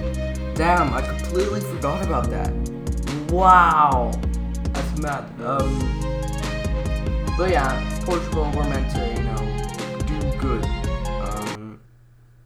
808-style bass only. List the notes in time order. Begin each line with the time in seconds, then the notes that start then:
Already playing: C2
0.56 C2
0.88 C2
1.51 C3
1.77 C2
2.03 C2
2.24 A#1
2.45 A#1
2.87 A#1
3.29 A#1
3.92 A#1
4.23 A#1
4.65 A#1
5.60 G#1
5.81 G#1
6.65 G#1
6.85 G#1
7.07 G#1
7.27 G#1
7.48 G#1
8.32 G#1
8.53 G#1
8.74 G#1
8.95 F1
9.16 F1
10.00 F1
10.21 F1
10.42 F1
10.63 F1
10.84 F1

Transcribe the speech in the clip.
Damn, I completely forgot about that. Wow, that's mad. Um, but yeah, Portugal were meant to, you know, do good. Um,